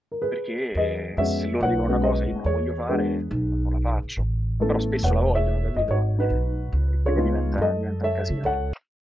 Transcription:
0.12 upright piano A#4
0.22 upright piano G#4 B4
0.75 upright bass E2, upright piano G#4 B4 D#5
1.17 upright bass F2, upright piano G#3 B3 C#4 F#4 G#4 C#5 E5
1.61 upright bass B1, upright piano B4 C#5 F#5
1.88 upright piano G#3 B3 C#4 F#4
2.04 upright piano G#4 B4 D#5
2.32 muted upright bass stroke
2.44 upright bass E2, upright piano G#4 C#5
2.89 upright piano G#3 B3 D4 F#4 G#4 B4
3.31 upright bass B1
4.03 muted upright bass stroke
4.17 upright bass A1
4.60 upright piano A3 B3 C#4 E4 A4
5.03 upright bass E1, upright piano B4 C#5 F#5
5.35 upright piano G#4 C#5 E5
5.74 upright bass F#1, upright piano D#5
5.88 upright bass G#1, upright piano F#4 C#5
6.19 upright piano D#4 F#4 B4
6.30 upright bass B1
6.73 upright bass C#2
7.06 upright piano F4 G#4 C#5
7.16 upright piano G#3 B3 D#4 F4
7.58 upright bass F#2, upright piano A4
7.62 upright piano D#5
8.03 upright piano A4 C#5 E5
8.30 upright bass C#3
8.43 upright bass C#2, upright piano A4 C#5 F#5

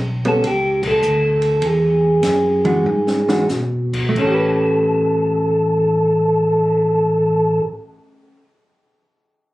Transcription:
Already playing: tonewheel organ B1
0.25 hollow-body jazz guitar G3 B3 C#4, tonewheel organ A4, ride
0.44 tonewheel organ C#2 G4, kick, ride
0.83 kick, crash
0.87 tonewheel organ A4
1.02 tonewheel organ D2, hi-hat pedal
1.42 ride
1.61 tonewheel organ E2, kick, ride
1.66 tonewheel organ G#4
2.23 tonewheel organ F#2, kick, snare, hi-hat pedal, ride
2.65 hollow-body jazz guitar E3 G#3 D4 F#4, ride
2.85 tonewheel organ G#2, high tom
3.07 snare
3.28 hollow-body jazz guitar E3 G#3 D4 F#4, snare
3.49 tonewheel organ B2, snare, hi-hat pedal
3.93 kick, crash
4.09 hollow-body jazz guitar A3
4.15 tonewheel organ A1 A4, hollow-body jazz guitar C#4, kick, crash
4.27 hollow-body jazz guitar G4
4.34 hollow-body jazz guitar B4
4.60 cymbal swell

